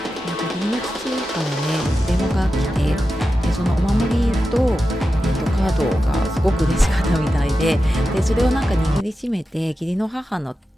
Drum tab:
CC |--------------------------------|x-------------------------------|--------------------------------|--------------------------------|
RD |--------------------------------|x---x---x---x---x---x---x---x---|x---x---x---x---x---x---x---x---|x---x---x---x---x---x---x---x---|
HH |x-x-o-x-x-x-o-x-x-x-o-x-x-x-o-x-|x-x-o-x-x-x-o-x-x-x-o-x-x-x-o-x-|x-x-o-x-x-x-o-x-x-x-o-x-x-x-o-x-|x-x-o-x-x-x-o-x-x-x-o-x-x-x-o-x-|
CP |--------------------------------|------------------------x-------|------------------------x-------|------------------------x-------|
SD |o-o-o-o-o-o-o-o-oooooooooooooooo|--------------------------------|--------------------------------|--------------------------------|
BD |o-------o-------o---o---o-------|o-------o-------o-------o-------|o-------o-------o-------o-------|o-------o-------o-------o-------|

CC |--------------------------------|
RD |x---x---x---x---x---x---x---x---|
HH |x-x-o-x-x-x-o-x-x-x-o-x-x-x-o-x-|
CP |------------------------x-------|
SD |--------------------------------|
BD |o-------o-------o---o---o-------|